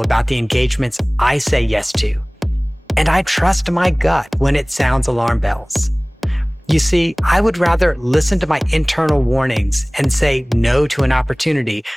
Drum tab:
BD |o-o-o-o-|o-o-o-o-|o-o-o-o-|o-o-o-o-|

BD |o-o-o-o-|o-o-o-o-|